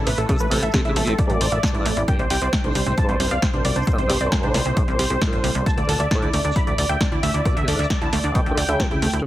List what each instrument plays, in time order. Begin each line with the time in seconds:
0.07 analog synth bass A1, synth arpeggio sound A3, supersaw synth B4, open hi-hat
0.18 analog synth bass A1, synth arpeggio sound E4, supersaw synth A4, closed hi-hat
0.29 synth arpeggio sound A3, supersaw synth A4, kick, closed hi-hat
0.40 analog synth bass A1, synth arpeggio sound A3, supersaw synth B4, closed hi-hat
0.51 analog synth bass A1, supersaw synth A4, synth arpeggio sound A4, open hi-hat
0.63 analog synth bass A1, supersaw synth A4, synth arpeggio sound E5, closed hi-hat
0.74 supersaw synth A4, synth arpeggio sound A5, kick, snare, closed hi-hat
0.85 analog synth bass A1, synth arpeggio sound E4, supersaw synth E5, closed hi-hat
0.96 analog synth bass A1, synth arpeggio sound A3, supersaw synth A4, snare, open hi-hat
1.07 analog synth bass A1, synth arpeggio sound C4, supersaw synth A4, closed hi-hat
1.19 synth arpeggio sound A3, supersaw synth D5, kick, closed hi-hat
1.30 analog synth bass A1, synth arpeggio sound A3, closed hi-hat
1.41 analog synth bass A1, synth arpeggio sound C5, open hi-hat
1.52 analog synth bass A1, synth arpeggio sound E5, closed hi-hat
1.63 synth arpeggio sound A5, kick, snare, closed hi-hat
1.74 analog synth bass A1, synth arpeggio sound E4, closed hi-hat
1.86 analog synth bass A1, synth arpeggio sound A3, open hi-hat
1.97 analog synth bass A1, synth arpeggio sound E4, closed hi-hat
2.08 synth arpeggio sound G3, supersaw synth G5, kick, closed hi-hat
2.19 analog synth bass C2, synth arpeggio sound G3, supersaw synth C5, closed hi-hat
2.30 analog synth bass C2, synth arpeggio sound G4, supersaw synth G5, open hi-hat
2.42 analog synth bass C2, supersaw synth C5, synth arpeggio sound D5, closed hi-hat
2.53 synth arpeggio sound G5, supersaw synth G5, kick, snare, closed hi-hat
2.64 analog synth bass C2, synth arpeggio sound D4, supersaw synth C5, closed hi-hat
2.75 analog synth bass C2, synth arpeggio sound G3, supersaw synth C5, open hi-hat
2.86 analog synth bass C2, synth arpeggio sound C4, supersaw synth C5, closed hi-hat
2.98 synth arpeggio sound G3, supersaw synth A5, kick, closed hi-hat
3.09 analog synth bass C2, synth arpeggio sound G3, supersaw synth C5, closed hi-hat
3.20 analog synth bass C2, synth arpeggio sound C5, supersaw synth C5, open hi-hat
3.31 analog synth bass C2, synth arpeggio sound D5, supersaw synth F5, closed hi-hat
3.42 supersaw synth C5, synth arpeggio sound G5, kick, snare, closed hi-hat
3.53 analog synth bass C2, synth arpeggio sound D4, supersaw synth C5, closed hi-hat
3.65 analog synth bass C2, synth arpeggio sound G3, supersaw synth D5, open hi-hat
3.76 analog synth bass C2, synth arpeggio sound D4, supersaw synth C5, closed hi-hat
3.87 synth arpeggio sound G3, supersaw synth C5, kick, closed hi-hat
3.98 analog synth bass C2, synth arpeggio sound G3, supersaw synth C5, closed hi-hat
4.09 analog synth bass C2, synth arpeggio sound G4, supersaw synth C5, open hi-hat
4.21 analog synth bass C2, supersaw synth C5, synth arpeggio sound D5
4.32 supersaw synth C5, synth arpeggio sound G5, kick, snare, closed hi-hat
4.43 analog synth bass C2, synth arpeggio sound D4, supersaw synth C5, closed hi-hat
4.54 analog synth bass C2, synth arpeggio sound G3, supersaw synth C5, snare, open hi-hat
4.65 analog synth bass C2, synth arpeggio sound C4, supersaw synth C5, closed hi-hat
4.77 synth arpeggio sound G3, supersaw synth C5, kick, closed hi-hat
4.88 analog synth bass C2, synth arpeggio sound G3, closed hi-hat
4.99 analog synth bass C2, synth arpeggio sound G4, open hi-hat
5.10 analog synth bass C2, synth arpeggio sound G4, closed hi-hat
5.21 synth arpeggio sound G3, kick, snare, closed hi-hat
5.33 analog synth bass G1, synth arpeggio sound D4, closed hi-hat
5.44 analog synth bass C2, synth arpeggio sound G3, open hi-hat
5.55 analog synth bass C2, synth arpeggio sound G3, closed hi-hat
5.66 synth arpeggio sound A3, supersaw synth A5, kick, closed hi-hat
5.77 analog synth bass D2, synth arpeggio sound A3, supersaw synth D5, closed hi-hat
5.89 analog synth bass D2, synth arpeggio sound A4, supersaw synth A5, open hi-hat
6.00 analog synth bass D2, supersaw synth D5, synth arpeggio sound E5, closed hi-hat
6.11 supersaw synth A5, synth arpeggio sound A5, kick, snare, closed hi-hat
6.22 analog synth bass D2, synth arpeggio sound E4, supersaw synth D5, closed hi-hat
6.33 analog synth bass D2, synth arpeggio sound A3, supersaw synth D5, open hi-hat
6.45 analog synth bass D2, synth arpeggio sound D4, supersaw synth D5, closed hi-hat
6.56 synth arpeggio sound A3, supersaw synth B5, kick, closed hi-hat
6.67 analog synth bass D2, synth arpeggio sound A3, supersaw synth D5, closed hi-hat
6.78 analog synth bass D2, synth arpeggio sound D5, supersaw synth D5, open hi-hat
6.89 analog synth bass D2, synth arpeggio sound E5, supersaw synth G5, closed hi-hat
7.00 supersaw synth D5, synth arpeggio sound A5, kick, snare, closed hi-hat
7.12 analog synth bass D2, synth arpeggio sound E4, supersaw synth D5, closed hi-hat
7.23 analog synth bass D2, synth arpeggio sound A3, supersaw synth E5, open hi-hat
7.34 analog synth bass D2, synth arpeggio sound E4, supersaw synth D5, closed hi-hat
7.45 synth arpeggio sound A3, supersaw synth D5, kick, closed hi-hat
7.57 analog synth bass D2, synth arpeggio sound A3, supersaw synth E5, closed hi-hat
7.68 analog synth bass D2, synth arpeggio sound A4, supersaw synth D5, open hi-hat
7.79 analog synth bass D2, supersaw synth D5, synth arpeggio sound E5, closed hi-hat
7.90 synth arpeggio sound A5, kick, snare, closed hi-hat
8.01 analog synth bass D2, synth arpeggio sound E4, supersaw synth A5, closed hi-hat
8.13 analog synth bass D2, synth arpeggio sound A3, supersaw synth D5, snare, open hi-hat
8.24 analog synth bass D2, synth arpeggio sound D4, supersaw synth D5, closed hi-hat
8.35 synth arpeggio sound A3, supersaw synth G5, kick, closed hi-hat
8.46 analog synth bass D2, synth arpeggio sound A3, closed hi-hat
8.57 analog synth bass D2, synth arpeggio sound D5, open hi-hat
8.69 analog synth bass D2, synth arpeggio sound E5
8.80 kick, snare, closed hi-hat
8.91 analog synth bass D2, synth arpeggio sound E4, closed hi-hat
9.02 analog synth bass D2, synth arpeggio sound A3, open hi-hat
9.13 analog synth bass D2, synth arpeggio sound E4, closed hi-hat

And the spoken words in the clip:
no, wykorzystania tej drugiej połowy co najmniej, plus dni wolnych e, standardowo na to, żeby właśnie trochę pojeździć i mm, pozwiedzać. A, propos jeszcze